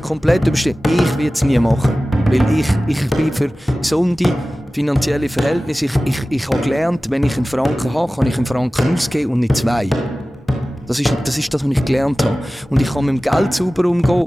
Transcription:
0.14 high conga
0.28 high conga
0.42 high conga
0.56 high conga
0.71 high conga
0.85 high conga
0.99 high conga
1.13 high conga
1.28 high conga
1.42 high conga
1.56 high conga
1.70 high conga
1.84 high conga
2.12 low conga
2.26 low conga
2.40 low conga
2.69 low conga
2.83 high conga
2.98 high conga
3.12 high conga
3.26 high conga
3.40 high conga
3.54 high conga
3.68 high conga
3.82 high conga
3.96 high conga
4.11 high conga
4.25 high conga
4.39 high conga
4.53 high conga
4.68 high conga
4.81 high conga
4.96 high conga
5.10 high conga
5.24 high conga
5.39 high conga
5.53 high conga
5.67 high conga
5.81 high conga
5.95 high conga
6.10 high conga
6.24 high conga
6.38 high conga
6.52 high conga
6.66 high conga
6.80 high conga
6.94 high conga
7.09 high conga
7.23 high conga
7.37 high conga
7.51 high conga
7.65 high conga
7.79 high conga
7.93 high conga
8.07 high conga
8.22 high conga
8.36 high conga
8.50 high conga
8.64 high conga
8.79 high conga
8.93 high conga
9.07 high conga
9.21 high conga
9.35 high conga
9.50 high conga
9.64 high conga
9.78 high conga
9.92 high conga
10.06 high conga
10.20 high conga
10.34 high conga
10.48 high conga
10.63 high conga
10.77 high conga
10.91 high conga
11.05 high conga
11.20 high conga
11.34 high conga
11.48 high conga
11.62 high conga
11.77 high conga
11.91 high conga
12.05 high conga
12.19 high conga
12.34 high conga
12.48 high conga
12.62 high conga
12.76 high conga
12.90 high conga
13.05 high conga
13.19 high conga
13.33 high conga
13.47 high conga
13.62 high conga
13.76 high conga
13.89 high conga
14.04 high conga
14.18 high conga

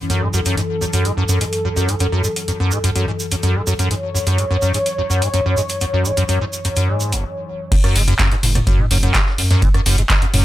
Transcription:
Already playing: F#2 E3
0.10 F#2 A4, closed hi-hat, shaker
0.22 G#2
0.34 F#2, shaker
0.45 F#2, closed hi-hat, shaker
0.57 G#2, closed hi-hat, shaker
0.81 F#2, shaker
0.93 F#2, closed hi-hat, shaker
1.05 G#2, closed hi-hat, shaker
1.17 F#2
1.29 F#2, shaker
1.41 G#2, closed hi-hat, shaker
1.53 closed hi-hat, shaker
1.65 F#2
1.76 F#2, shaker
1.88 G#2, closed hi-hat, shaker
1.99 F#2, closed hi-hat, shaker
2.12 F#2
2.24 G#2, shaker
2.36 closed hi-hat, shaker
2.48 F#2, closed hi-hat, shaker
2.60 F#2
2.71 G#2, shaker
2.84 F#2, closed hi-hat, shaker
2.96 F#2, closed hi-hat, shaker
3.08 G#2
3.20 shaker
3.31 F#2, closed hi-hat, shaker
3.43 F#2, closed hi-hat, shaker
3.55 G#2
3.67 F#2, shaker
3.79 F#2, closed hi-hat, shaker
3.91 G#2 C#5, closed hi-hat, shaker
4.15 F#2, shaker
4.27 F#2, closed hi-hat, shaker
4.38 G#2, closed hi-hat, shaker
4.51 F#2
4.62 F#2, shaker
4.74 G#2, closed hi-hat, shaker
4.86 closed hi-hat, shaker
4.98 F#2
5.10 F#2, shaker
5.22 G#2, closed hi-hat, shaker
5.34 F#2, closed hi-hat, shaker
5.46 F#2
5.57 G#2, shaker
5.69 closed hi-hat, shaker
5.81 F#2, closed hi-hat, shaker
5.93 F#2
6.05 G#2, shaker
6.17 F#2, closed hi-hat, shaker
6.28 F#2, closed hi-hat, shaker
6.41 G#2
6.53 shaker
6.65 F#2, closed hi-hat, shaker
6.76 F#2, closed hi-hat, shaker
6.89 G#2
7.00 shaker
7.12 F#1, closed hi-hat, shaker
7.72 F#2, kick, closed hi-hat, crash
7.84 F#2, cross-stick, closed hi-hat
7.95 F#1 G#2, closed hi-hat, open hi-hat, ride
8.08 F#2, closed hi-hat
8.19 F#2, kick, snare, clap, closed hi-hat
8.32 G#2, closed hi-hat
8.43 F#1, closed hi-hat, mid tom, open hi-hat, ride
8.55 F#2, cross-stick, closed hi-hat, mid tom
8.67 F#2, kick, closed hi-hat
8.79 G#2, mid tom
8.91 F#1 F#2, closed hi-hat, open hi-hat, ride
9.03 F#2, closed hi-hat
9.14 kick, cross-stick, snare, clap, closed hi-hat
9.27 snare
9.38 F#2, closed hi-hat, open hi-hat, ride
9.51 F#2, snare, closed hi-hat
9.62 G#2, kick, closed hi-hat
9.74 F#2, cross-stick, closed hi-hat
9.85 F#1 F#2, closed hi-hat, open hi-hat, ride
9.98 G#2, closed hi-hat
10.10 kick, snare, clap, closed hi-hat
10.22 F#2, closed hi-hat
10.33 F#1 F#2, closed hi-hat, mid tom, open hi-hat, ride

